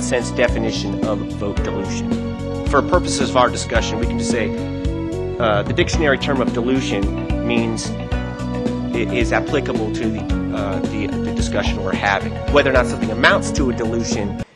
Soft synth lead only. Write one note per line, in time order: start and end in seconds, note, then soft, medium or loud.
0.00 0.18 B3 loud
0.22 0.51 D4 loud
0.50 0.79 C#4 loud
0.77 1.31 D4 medium
1.85 2.36 A#3 medium
2.39 2.68 C#4 loud
2.66 2.95 D4 loud
2.94 3.48 C#4 loud
4.04 4.60 A#3 medium
4.59 4.85 C#4 medium
4.86 5.15 E4 loud
5.13 5.67 F#4 loud
6.22 6.73 B3 medium
6.78 7.07 D4 loud
7.06 7.32 E4 loud
7.32 7.82 D4 medium
8.40 8.96 B3 loud
8.94 9.23 D4 medium
9.22 9.50 E4 loud
9.48 9.77 F#4 loud
9.76 10.19 E4 loud
10.17 10.29 D4 medium
10.30 10.73 C#4 loud
10.72 10.87 B3 medium
10.85 11.13 C#4 loud
11.12 12.21 A#3 medium
12.77 13.32 A#3 loud
13.30 13.60 C#4 loud
13.58 14.06 A#3 medium
14.05 14.15 B3 medium
14.13 14.25 A#3 medium
14.23 14.33 G3 medium
14.31 14.40 A#3 medium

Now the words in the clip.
sense definition of vote dilution. For purposes of our discussion, we can just say uh, the dictionary term of dilution means is applicable to the, uh, the, the discussion we're having. Whether or not something amounts to a dilution,